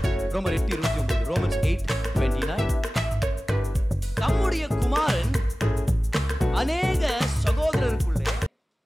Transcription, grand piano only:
X:1
M:4/4
L:1/16
Q:"Swing 16ths" 1/4=113
K:A
V:1 name="Grand piano"
[A,CEF] z2 [A,CEF] z6 [A,CEF] z4 z | [B,DE=G] z2 [B,DEG] z6 [B,DEG] z4 z | [A,CEG] z2 [A,CEG] z6 [A,CEG] z4 z | [A,B,DF] z2 [A,B,DF] z6 [A,B,DF] z4 z |]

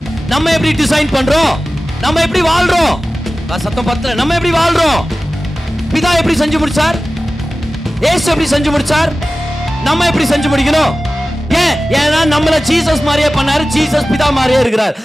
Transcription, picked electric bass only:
X:1
M:4/4
L:1/8
Q:1/4=131
K:Dm
V:1 name="Picked electric bass" clef=bass
D,,,2 A,,,2 G,,, G,,, G,,, ^C,, | D,,,2 F,,,2 D,,, D,,, D,,, D,,, | D,,,2 G,,,2 ^G,,, F,,, =G,,, G,,, | D,,,2 F,,,2 D,,, D,,, D,,, D,,, |
D,,,2 A,,,2 G,,, G,,, G,,, E,,, | D,,,2 C,, D,,, C,, D,,, D,,, D,,, | C,, D,,, D,, D,,, F,,, D,,, D,,, D,,, | D,,,2 C,, D,,, C,, D,,, D,,, D,,, |]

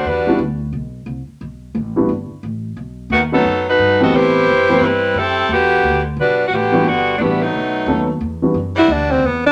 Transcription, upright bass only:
X:1
M:4/4
L:1/8
Q:"Swing" 1/4=176
K:Em
V:1 name="Upright bass" clef=bass
E,,2 D,,2 B,,,2 C,, z | B,,,2 A,,,2 G,,, z A,,,2 | B,,,2 ^D,,2 F,,2 G,,2 | A,,2 F,,2 G,,2 F,,2 |
E,,2 D,,2 B,,,2 A,,,2 | G,,,2 A,,,2 B,,,2 ^D,,2 | E,,2 F,,2 D,,2 E,,2 |]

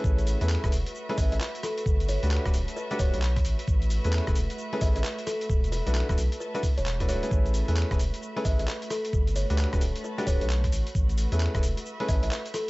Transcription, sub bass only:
X:1
M:4/4
L:1/16
Q:"Swing 16ths" 1/4=132
K:A
V:1 name="Sub bass" clef=bass
A,,,3 E,,2 E,,, E,,, z3 A,,, A,,, z4 | =G,,,3 D,,2 D,,, D,,, z3 D,,, B,,,3 A,,, z | A,,,3 E,,2 E,,, E,,, z3 A,,, A,,, z4 | E,,,3 B,,,2 D,,, B,,, z4 E,,,3 D,,, z |
A,,,3 E,,2 E,,, E,,, z3 A,,, A,,, z4 | =G,,,3 D,,2 D,,, D,,, z3 D,,, B,,,3 A,,, z | A,,,3 E,,2 E,,, E,,, z3 A,,, A,,, z4 |]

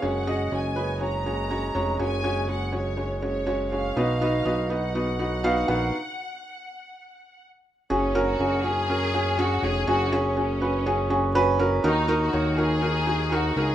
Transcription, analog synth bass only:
X:1
M:4/4
L:1/8
Q:1/4=122
K:Blyd
V:1 name="Analog synth bass" clef=bass
F,,,2 F,,,4- F,,, E,,, | F,,,8 | B,,,2 B,,,4- B,,, A,,, | z8 |
F,,,2 F,,,4- F,,, E,,, | F,,,8 | D,,2 D,,4- D,, C,, |]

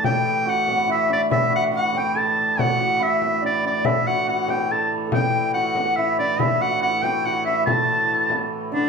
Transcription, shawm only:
X:1
M:3/4
L:1/8
Q:1/4=142
K:Em
V:1 name="Shawm"
g2 f2 e d | e f f g a2 | f2 e2 d d | e f f g a z |
g2 f2 e d | e f f g f e | a4 z D |]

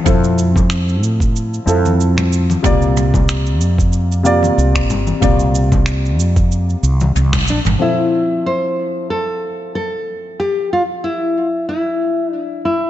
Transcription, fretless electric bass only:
X:1
M:4/4
L:1/16
Q:"Swing 16ths" 1/4=93
K:F
V:1 name="Fretless electric bass" clef=bass
F,,6 A,,3 z F,,4- F,, z | C,,6 F,,4- F,, z C,,2 G,,, z | C,,6 F,,3 z C,,2 C,,2 B,,, G,,, | z16 |
z16 |]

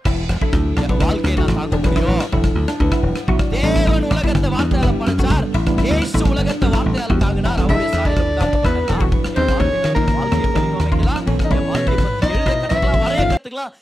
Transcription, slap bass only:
X:1
M:4/4
L:1/16
Q:1/4=126
K:Em
V:1 name="Slap bass" clef=bass
E,,,2 E,,, z D,,2 B,,,2 D,, z D,,2 A,,, z E,,,2- | E,,, A,,, z E,,,2 D,, z D,, z E,,, z B,,, z ^G,,, A,,,2- | A,,,2 A,,, z G,,,2 E,,2 G,,, z F,,2 ^C,, z A,,,2- | A,,, D,, z A,,,2 G,,, z F,, z A,,, z E,, F,,,2 E,,,2 |
E,,, z E,,3 D,, E,,, z E,,2 E,,,3 z ^D,, z | ^D,, z ^D,3 C, D,, z D,2 D,,3 z B,,, z | B,,, z B,,3 ^G,, B,,, z B,,2 B,,,3 z ^G,,, z |]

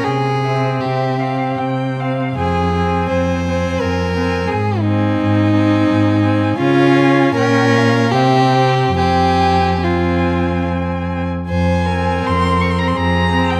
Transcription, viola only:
X:1
M:3/4
L:1/8
Q:1/4=79
K:Fm
V:1 name="Viola"
z C2 C2 C | C C2 C2 C | z C2 C2 C | D2 D2 C2 |
C2 C3 z | z C2 C2 C |]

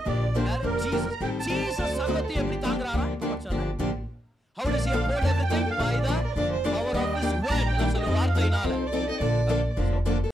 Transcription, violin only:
X:1
M:4/4
L:1/16
Q:"Swing" 1/4=210
K:Bb
V:1 name="Violin"
z16 | z6 c2 d2 c4 A2 | G8 z8 | z16 |
z16 | z6 B2 d2 c2 d3 z | z16 | z6 B2 c3 d3 e2 |
d8 z8 |]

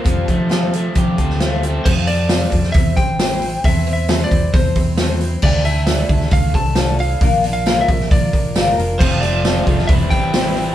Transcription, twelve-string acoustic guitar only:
X:1
M:4/4
L:1/8
Q:1/4=134
K:F
V:1 name="Twelve-string acoustic guitar"
[F,G,CFA] [CFA] [F,G,CFA] [CFA] [G,CFA] [CFA] [F,G,CFA] [CFA] | [F,A,CFA] [CFA] [F,A,CFA] [CFA] [G,CEc] [CEc] [E,G,CEc] [CEc] | [E,A,CEc] [CEc] [E,A,CEc] [CEc] [A,CEc] [CEc] [E,A,CEc] [CEc] | [D,F,A,DEA] [A,DEA] [D,F,A,DEA] [A,DEA] [A,DEA] [A,DEA] [D,F,A,DEA] [A,DEA] |
[B,,F,B,DFB] [B,DFB] [B,,F,B,DFB] [B,DFB] [B,DFB] [B,DFB] [B,,F,B,DFB] [B,DFB] | [F,A,CFA] [CFA] [F,A,CFA] [CFA] [G,CEc] [CEc] [E,G,CEc] [CEc] |]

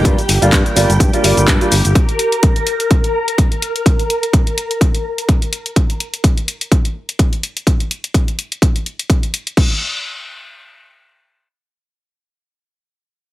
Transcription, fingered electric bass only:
X:1
M:4/4
L:1/16
Q:"Swing 16ths" 1/4=126
K:Gphr
V:1 name="Fingered electric bass" clef=bass
G,, z G,,, G,,, G,, z G,,, G,,, G,, z G,,, G,,, G,, z G,,, G,,, | z16 | z16 | z16 |
z16 | z16 | z16 |]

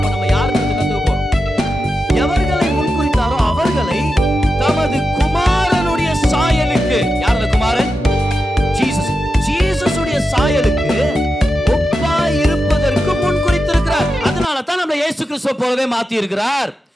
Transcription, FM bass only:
X:1
M:4/4
L:1/8
Q:"Swing 16ths" 1/4=116
K:Glyd
V:1 name="FM bass" clef=bass
G,,, G,,, G,,, G,,, G,,, G,,, G,,, G,,, | D,, D,, D,, D,, D,, E,, D,, D,, | G,,, G,,, G,,, G,,, G,,, A,,, G,,, G,,, | B,,, B,,, B,,, B,,, B,,, C,, B,,, G,,,- |
G,,, G,,, G,,, G,,, G,,, G,,, G,,, G,,, | D,, D,, D,, D,, D,, E,, D,, D,, | G,,, G,,, G,,, G,,, G,,, A,,, G,,, G,,, |]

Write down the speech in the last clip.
அப்போ நம்ம யாருன்றது கற்றுக்க போகிறோம் எவர்களை முன்குறித்தாரோ அவர்களை தமது குமாரனுடைய சாயலுக்கு யார் அந்த குமாரன்? ஜீசஸ். ஜீசஸுடைய சாயலுக்கு ஒப்பா இருப்பதற்கு முன் குறித்திருக்கிறார். அதனால தான் நம்ம இயேசு கிறிஸ்துவ போலவே மாத்தி இருக்கிறார்